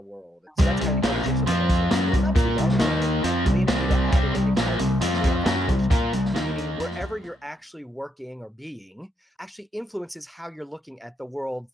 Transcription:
0.59 C2 C3 G3 C4, kick, closed hi-hat
0.81 C2 C3 G3, closed hi-hat
1.03 A#1 A#2 F3 A#3, snare, closed hi-hat
1.25 C2 C3 G3, closed hi-hat
1.47 F2 F3 C4 F4, closed hi-hat
1.69 kick, closed hi-hat
1.91 F#2 F#3 C#4 F#4, snare, closed hi-hat
2.13 C2 C3 G3, kick, closed hi-hat
2.35 A#2 A#3 F4 A#4, kick, closed hi-hat
2.58 C2 C3 G3, closed hi-hat
2.69 snare
2.79 D#2 D#3 A#3 D#4, snare, closed hi-hat
3.01 closed hi-hat
3.24 F2 F3 C4 F4, closed hi-hat
3.46 C2 C3 G3, kick, closed hi-hat
3.67 C2 C3 G3 C4, snare, closed hi-hat
3.91 kick, closed hi-hat
4.12 C2 C3 G3 C4, kick, closed hi-hat
4.35 C2 C3 G3, closed hi-hat
4.57 A#1 A#2 F3 A#3, snare, closed hi-hat
4.79 C2 C3 G3, closed hi-hat
5.01 F2 F3 C4 F4, closed hi-hat
5.13 snare
5.24 kick, closed hi-hat
5.46 F#2 F#3 C#4 F#4, snare, closed hi-hat
5.68 C2 C3 G3, kick, closed hi-hat
5.90 A#2 A#3 F4 A#4, kick, closed hi-hat
6.13 C2 C3 G3, closed hi-hat
6.25 snare
6.35 D#2 D#3 A#3 D#4, snare, closed hi-hat
6.58 closed hi-hat
6.79 F2 F3 C4 F4, closed hi-hat
6.91 snare
7.01 kick, closed hi-hat
7.23 C2 C3 G3 C4, snare, closed hi-hat
7.46 snare
7.57 snare

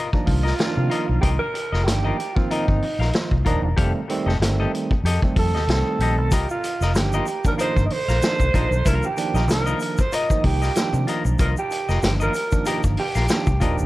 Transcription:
Already playing: D#5
0.13 D#3 F3 A#3 D4, kick
0.26 C2 F4, muted clean electric guitar stroke, kick, open hi-hat
0.43 F4 A#4 D#5, snare
0.59 D#3 F3 A#3 C#4, snare, closed hi-hat
0.67 D4
0.76 C3, muted clean electric guitar stroke
0.90 F4 A#4 D#5, closed hi-hat
1.08 B1, muted clean electric guitar stroke
1.21 C2 F4 G4 A#4 D#5, kick, closed hi-hat
1.39 A#4
1.54 muted clean electric guitar stroke, closed hi-hat
1.72 F1 F4 A#4 D#5, snare
1.84 G1 D#3 F3 A#3 D4 G4, muted clean electric guitar stroke, snare, closed hi-hat
2.04 F4 A#4 D#5
2.18 muted clean electric guitar stroke, closed hi-hat
2.35 D#3 F3 A#3 C4 F4, muted clean electric guitar stroke, kick
2.50 D#4 F4 A#4 D#5, closed hi-hat
2.68 G1, kick
2.82 muted clean electric guitar stroke, open hi-hat
2.99 A#1 F4 A#4 F5, snare
3.13 D#3 F3 A#3 F4, snare, closed hi-hat
3.31 C2, muted clean electric guitar stroke, kick
3.45 D#1 D#3 F3 A#3 D4 F4 A#4 D#5, kick, closed hi-hat
3.62 E1, muted clean electric guitar stroke
3.77 F1 D#3 G3 A3 C4 G4 A4 F5, kick, closed hi-hat
4.08 D#3 G3 A3 C4, muted clean electric guitar stroke, closed hi-hat
4.26 F1 G4 A4 D#5, snare
4.40 G1 D#3 G3 A3 C4, muted clean electric guitar stroke, snare, closed hi-hat
4.60 G4 A4 D#5
4.73 muted clean electric guitar stroke, closed hi-hat
4.91 muted clean electric guitar stroke, kick
5.04 F2 G4 A4 D#5, closed hi-hat
5.22 D#3 G3 A3 C4, kick
5.36 F2 A4, muted clean electric guitar stroke, kick, open hi-hat
5.54 D#2 G4 A4 D#5, snare
5.68 C2 D#3 G3 A3 C4, snare, closed hi-hat
5.87 muted clean electric guitar stroke
5.99 A#1 G4 A4 D#5, closed hi-hat
6.18 B1, muted clean electric guitar stroke
6.31 C2 F4 G4 A#4 D#5, kick, closed hi-hat, shaker
6.49 F4, shaker
6.64 muted clean electric guitar stroke, closed hi-hat, shaker
6.81 F1 F4 A#4 D#5, snare, shaker
6.95 G1 D#3 F3 A#3 D4 G4, muted clean electric guitar stroke, snare, closed hi-hat, shaker
7.13 F4 A#4 D#5, shaker
7.26 muted clean electric guitar stroke, closed hi-hat, shaker
7.45 D3 F3 A#3 D4 A#4, muted clean electric guitar stroke, kick, shaker
7.51 D#3
7.58 F4 A#4 C5 D#5, closed hi-hat, shaker
7.77 G1, kick, shaker
7.86 D#5
7.90 C5, muted clean electric guitar stroke, open hi-hat
8.08 A#1 F4 A#4 F5, snare, shaker
8.22 D#3 F3 A#3 D4, snare, closed hi-hat, shaker
8.40 C2, muted clean electric guitar stroke, kick, shaker
8.54 A#1 D#3 F3 A#3 D4 F4 A#4 D#5, kick, closed hi-hat, shaker
8.71 B1, shaker
8.85 C2 D#3 F3 A#3 D4 F4 A#4 F5, kick, closed hi-hat, shaker
9.03 G4, shaker
9.17 D#3 F3 A#3 D4, muted clean electric guitar stroke, closed hi-hat, shaker
9.34 A#1 F4 A#4 D#5, snare, shaker
9.48 C2 D#3 F3 A#3 D4, muted clean electric guitar stroke, snare, closed hi-hat, shaker
9.52 A#4
9.66 F4 A#4 D#5, shaker
9.80 muted clean electric guitar stroke, closed hi-hat, shaker
9.98 C5, muted clean electric guitar stroke, kick, shaker
10.12 F4 A#4 D#5, closed hi-hat, shaker
10.30 D#3 F3 A#3 D#4, kick, shaker
10.44 C2 G4, muted clean electric guitar stroke, kick, open hi-hat
10.62 F4 A#4 D#5, snare, shaker
10.75 D#3 F3 A#3 D4, snare, closed hi-hat, shaker
10.93 C3, muted clean electric guitar stroke, shaker
11.07 F4 A#4 D#5, closed hi-hat, shaker
11.25 B1, muted clean electric guitar stroke, shaker
11.39 C2 F4 A#4 D#5, kick, closed hi-hat, shaker
11.57 G4, shaker
11.71 muted clean electric guitar stroke, closed hi-hat, shaker
11.89 F1 F4 A#4 D#5, snare, shaker
12.02 G1 D#3 F3 A#3 D4 G4, muted clean electric guitar stroke, snare, closed hi-hat, shaker
12.20 F4 A#4 D#5, shaker
12.34 muted clean electric guitar stroke, closed hi-hat, shaker
12.51 D#3 F3 A#3 D4, muted clean electric guitar stroke, kick, shaker
12.66 F4 G4 A#4 D#5, closed hi-hat, shaker
12.84 G1, kick, shaker
12.97 G4, muted clean electric guitar stroke, open hi-hat
13.15 A#1 F4 A#4 F5, snare, shaker
13.28 D#3 F3 A#3 D4, snare, closed hi-hat, shaker
13.47 C2, muted clean electric guitar stroke, kick, shaker
13.60 D#1 D#3 F3 A#3 D4 F4 A#4 D#5, kick, closed hi-hat, shaker
13.78 E1, muted clean electric guitar stroke, shaker

